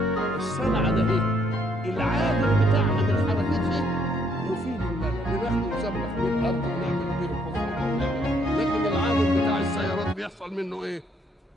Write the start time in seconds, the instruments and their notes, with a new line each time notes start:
Already playing: harp F#2 F#3 A#3 C#4 F#4 A#4 C#5 A#5, french horn section A#3, oboe F#4, clarinet A#4, flute C#5
0.05 harp F#5
0.16 french horn section G#3, viola section C#4, oboe F4, clarinet G#4, harp A#4, violin section F#5 A#5
0.27 harp F#4
0.38 french horn section F#3, harp C#4, oboe D#4, clarinet F#4
0.50 harp C#3
0.60 double bass section A1, tuba A1, harp A2, cello section A2, french horn section F3, oboe C4, clarinet F4, flute C5
0.72 harp C4
0.83 french horn section A3, oboe F4, harp F4, clarinet A4
0.95 harp C5
1.05 viola section C4, harp F4, flute C5, violin section F5 C6
1.18 harp F5
1.29 harp C6
1.40 harp F5
1.51 viola section C4, harp C5, flute F5, violin section F5 C6
1.63 harp F4
1.74 harp C4
1.85 harp A3
1.96 double bass section A#1, tuba A#1, harp A#2, cello section A#2, french horn section C#4, viola section C#4, oboe A#4, flute C#5, clarinet C#5, violin section F5 A#5
2.08 harp A#3
2.19 french horn section C4, harp F4, oboe G#4, clarinet C5
2.42 double bass section G#1, tuba G#1, cello section G#2, french horn section A#3, viola section C#4, oboe F4, harp A#4, clarinet A#4, violin section F5 A#5
2.54 harp F5
2.64 french horn section G#3, oboe F4, clarinet G#4, harp C#6
2.77 harp F5
2.88 double bass section F#1, tuba F#1, harp F#2, cello section F#2, french horn section F#3, oboe D#4, viola section D#4, clarinet F#4, violin section D#5 A#5, flute D#5
3.01 harp A#3
3.12 french horn section A#3, harp D#4, oboe F#4, clarinet A#4
3.24 harp D#5
3.35 double bass section F1, tuba F1, harp F2, cello section F2, french horn section F3, oboe C#4, viola section C#4, clarinet F4, violin section F5 A#5, flute F5
3.48 harp A#3
3.60 harp F4
3.72 harp C#5
3.83 harp A#4, violin section G#5
3.96 harp F5
4.07 violin section A#5, harp C#6
4.19 harp F5
4.31 double bass section F1, tuba F1, harp F2, cello section F2, viola section C4, violin section A5
4.43 harp A3
4.55 harp F4, violin section F5
4.67 harp C5
4.78 double bass section A#1, harp A#2, cello section F3, french horn section F3, clarinet C#4, viola section C#4 F4, oboe F4, violin section F4 A#5, flute A#5
4.95 harp F3
5.01 double bass section A#1, cello section F#3, french horn section F#3, viola section C#4 F4, oboe F#4, violin section F#4 A#5
5.10 harp A#3
5.24 double bass section A#1, french horn section G#3, cello section G#3, viola section C#4 F4, bassoon F4, harp F4, violin section G#4 A#5, oboe G#4
5.41 harp C#5
5.48 double bass section A#1, cello section A#3, french horn section A#3, viola section C#4 F4, violin section A#4 A#5, oboe A#4
5.57 harp A#4
5.71 double bass section A#1, cello section C4, french horn section C4, viola section C#4 F4, bassoon D#4, violin section C5 A#5, oboe C5, harp C#5
5.87 harp F4
5.94 double bass section A#1, cello section G#3, french horn section G#3, viola section C#4 F4, violin section G#4 A#5, oboe G#4
6.02 harp A#3
6.16 double bass section C#2, harp C#3, cello section A#3, french horn section A#3, viola section C#4 F4, violin section A#4 A#5, oboe A#4
6.32 harp C#4
6.39 double bass section C#2, viola section C#4 F4, violin section A#5
6.48 harp A#3
6.62 double bass section C#2, cello section F3, french horn section F3, viola section C#4 F4, bassoon C#4, oboe F4, harp F4, violin section F4 A#5
6.78 harp C#5
6.86 double bass section C#2, viola section C#4 F4, violin section A#5
6.94 harp A#4
7.09 double bass section C#2, bassoon A#3, viola section C#4 F4, harp C#5, violin section A#5
7.24 harp F4
7.31 double bass section C#2, viola section C#4 F4, violin section A#5
7.39 harp A#3
7.54 double bass section C#2, harp C#3, cello section G#3, french horn section G#3, clarinet C#4, viola section C#4 F4, bassoon F4, oboe G#4, violin section G#4 G#5, flute F5
7.76 double bass section C#2, cello section A#3, french horn section A#3, viola section C#4 F4, oboe A#4, violin section A#4 G#5
7.85 harp G#3
8.00 double bass section C#2, cello section C4, french horn section C4, viola section C#4 F4, bassoon D#4, harp F4, oboe C5, violin section C5 G#5
8.15 harp C#5
8.21 double bass section C#2, viola section C#4 F4, cello section C#4, french horn section C#4, oboe C#5, violin section C#5 G#5
8.31 harp G#4
8.45 double bass section C#2, viola section C#4 F4, cello section D#4, french horn section D#4, harp C#5, oboe D#5, violin section D#5 G#5
8.61 harp F4
8.67 double bass section C#2, viola section C#4 F4, violin section G#5
8.77 harp G#3
8.85 violin section D#5
8.91 double bass section F2, harp F3, bassoon C#4, viola section C#4 F4, cello section C#4, french horn section C#4, oboe C#5, violin section C#5 G#5
9.07 harp G#3
9.14 double bass section F2, viola section C#4 F4, violin section G#5
9.22 harp F4
9.37 double bass section F2, cello section G#3, french horn section G#3, viola section C#4 F4, bassoon F4, oboe G#4, violin section G#4 G#5, harp C#5
9.59 double bass section F2, viola section C#4 F4, violin section G#5
9.67 harp F5
9.81 double bass section F2, bassoon C#4, viola section C#4 F4, harp G#4, violin section G#5
9.97 harp C#5
10.04 double bass section F2, cello section F#3, french horn section F#3, viola section C#4 F4, violin section F#4 G#5, oboe F#4